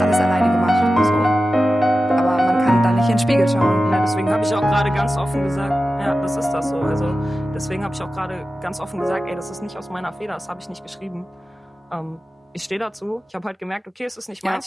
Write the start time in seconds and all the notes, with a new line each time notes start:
Already playing: F#2 A#3 D#5 F#5 A#5
0.12 F#5
0.40 A#3 F5
0.68 F#5
0.82 A#3
0.96 G#2 C6
1.24 F#5
1.53 C4 D#5
1.82 F#5
2.10 C4 F5
2.39 F#5
2.54 C4
2.68 A#2 A#5
2.98 F5
3.29 C#4 C#5
3.61 G#2 C6
3.92 F#5
4.27 D#4 D#5
4.62 C#2 G#5
4.98 F5
5.34 C#4 C#5
5.70 F5
6.06 C#4 D#5
6.44 F5
6.63 C#4
6.81 C#2 G#2
8.98 F4 G#4
9.02 C#5